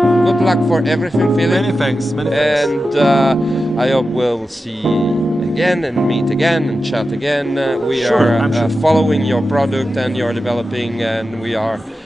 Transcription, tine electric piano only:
0.03 0.34 A#2 medium
0.03 0.34 G#3 medium
0.03 0.34 C4 medium
0.03 0.34 C#4 medium
0.03 0.34 D#4 medium
0.03 0.35 F4 medium
0.39 1.02 A#2 medium
0.39 1.02 G#3 medium
0.39 1.02 C4 medium
0.39 1.02 C#4 medium
0.39 1.02 D#4 medium
0.39 1.02 F4 medium
1.14 2.34 A#2 medium
1.14 2.34 G#3 medium
1.14 2.34 C4 medium
1.14 2.34 C#4 medium
1.14 2.35 D#4 medium
1.14 1.22 G4 medium
1.21 2.29 G#4 medium
2.26 2.61 A#4 soft
2.26 2.61 C#5 medium
2.63 2.83 G4 medium
2.63 2.83 A#4 medium
2.85 3.00 F4 medium
2.85 3.19 G#4 medium
3.00 4.20 D#3 medium
3.00 4.20 G#3 medium
3.00 4.20 A#3 medium
3.00 4.20 C#4 medium
3.00 4.20 F4 loud
4.84 5.76 D#3 medium
4.84 5.76 G#3 medium
4.84 5.76 A#3 medium
4.84 5.76 C#4 medium
4.84 5.77 F4 loud
5.96 7.16 C#3 medium
5.96 7.16 G#3 medium
5.96 7.16 C4 medium
5.96 7.17 D#4 medium
5.96 7.17 F4 loud
7.45 7.65 C#4 soft
7.45 7.65 F4 medium
7.66 7.81 F4 medium
7.66 7.81 G#4 medium
7.83 8.02 G4 medium
7.83 8.02 A#4 medium
8.03 8.38 G#4 soft
8.03 8.38 C5 medium
8.19 8.80 A2 medium
8.19 8.80 G#3 medium
8.19 8.80 B3 medium
8.19 8.81 C#4 medium
8.19 8.81 E4 medium
8.89 11.82 G#2 medium
8.89 11.82 G3 medium
8.89 11.82 A#3 medium
8.94 11.82 C4 medium
8.94 11.82 D#4 medium

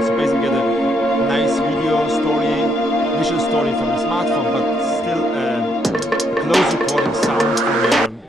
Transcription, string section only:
0.00 5.80 A#3 medium
0.00 5.80 F4 medium
0.00 5.80 A#4 medium
0.00 0.31 C#5 medium
0.33 5.83 F5 medium
5.84 8.06 A#3 medium
5.84 8.06 F4 medium
5.84 8.06 A#4 medium
5.84 8.06 C#5 medium

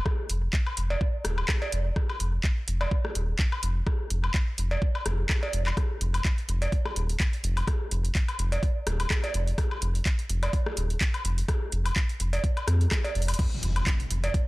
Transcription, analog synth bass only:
0.30 0.48 F1 loud
0.77 0.96 F1 medium
1.25 1.43 D#1 loud
1.72 1.91 F1 loud
2.20 2.39 F1 medium
2.68 2.86 F1 medium
3.15 3.34 D#1 loud
3.63 3.81 F1 loud
4.10 4.29 F1 loud
4.58 4.77 F1 medium
5.06 5.24 F1 medium
5.53 5.72 F1 medium
6.01 6.19 F1 loud
6.48 6.67 F1 medium
6.96 7.15 D#1 loud
7.44 7.62 F1 loud
7.91 8.10 F1 loud
8.39 8.58 F1 medium
8.87 9.05 D#1 loud
9.34 9.53 F1 loud
9.82 10.00 F1 loud
10.29 10.48 F1 medium
10.77 10.96 D#1 loud
11.25 11.43 F1 loud
11.72 11.91 F1 loud
12.20 12.39 F1 medium
12.67 12.86 F2 medium
13.15 13.34 F1 loud
13.63 13.81 F1 loud
14.10 14.29 F1 medium

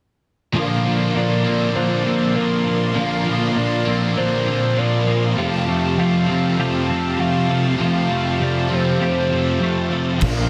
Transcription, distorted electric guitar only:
0.53 1.14 A#2 medium
0.53 0.87 F3 medium
0.53 0.84 A#3 loud
0.85 1.16 F3 medium
0.85 1.17 A#3 medium
1.15 1.75 A#2 medium
1.15 1.48 F3 medium
1.15 1.45 A#3 medium
1.46 1.77 F3 medium
1.46 1.78 A#3 medium
1.75 2.35 A#2 loud
1.75 2.09 F3 loud
1.75 2.05 A#3 loud
2.06 2.37 F3 medium
2.06 2.38 A#3 medium
2.36 2.94 A#2 medium
2.36 2.69 F3 medium
2.36 2.65 A#3 medium
2.66 2.96 F3 medium
2.66 2.97 A#3 medium
2.95 3.55 A#2 medium
2.95 3.29 F3 medium
2.95 3.25 A#3 medium
3.26 3.58 F3 medium
3.26 3.58 A#3 medium
3.56 4.16 A#2 medium
3.56 3.90 F3 medium
3.56 3.86 A#3 medium
3.87 4.18 F3 medium
3.87 4.18 A#3 medium
4.17 4.75 A#2 loud
4.17 4.49 F3 loud
4.17 4.45 A#3 loud
4.47 4.78 F3 medium
4.47 4.79 A#3 medium
4.77 5.36 A#2 medium
4.77 5.09 F3 medium
4.77 5.05 A#3 medium
5.06 5.38 F3 medium
5.06 5.36 A#3 medium
5.35 5.97 F2 medium
5.35 5.69 C3 medium
5.35 5.66 F3 medium
5.67 5.98 C3 medium
5.67 6.00 F3 medium
5.97 6.57 F2 medium
5.97 6.30 C3 medium
5.97 6.28 F3 medium
6.28 6.58 C3 medium
6.28 6.60 F3 medium
6.57 7.16 F2 loud
6.57 6.91 C3 medium
6.57 6.88 F3 loud
6.89 7.18 C3 medium
6.89 7.20 F3 medium
7.18 7.77 F2 medium
7.18 7.50 C3 medium
7.18 7.48 F3 medium
7.48 7.78 C3 medium
7.48 7.81 F3 medium
7.78 8.37 F2 medium
7.78 8.11 C3 medium
7.78 8.08 F3 medium
8.09 8.39 C3 medium
8.09 8.41 F3 medium
8.38 8.97 F2 medium
8.38 8.71 C3 medium
8.38 8.69 F3 medium
8.69 8.98 C3 medium
8.69 9.01 F3 medium
8.98 9.59 F2 medium
8.98 9.31 C3 loud
8.98 9.29 F3 loud
9.29 9.61 C3 medium
9.29 9.63 F3 medium
9.60 10.19 F2 medium
9.60 9.92 C3 medium
9.60 9.89 F3 medium
9.90 10.20 C3 medium
9.90 10.22 F3 medium
10.21 10.49 A#2 medium
10.21 10.49 F3 medium
10.21 10.49 A#3 medium

